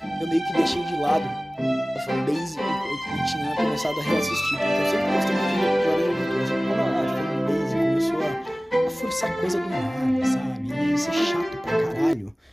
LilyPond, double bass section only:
\new Staff \with { instrumentName = "Double bass section" } { \clef bass \time 3/4 \key c \major \tempo 4 = 119 g,,4 r4 g,,4 | c,4 r2 | f,,4 r4 fis,,4 | g,,2. |
c,2~ c,8 r8 | c,4 r4 e,4 | f,4 r4 c,4 | b,,4 r4 a,,4 | }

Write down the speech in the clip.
eu meio que deixei de lado a fanbase e, e, tinha começado a reassistir, porque eu sempre gostei muito de, de Hora de Aventura. Só que quando a fanbase começou a, a forçar coisa do nada, sabe? E aí ser chato pra caralho,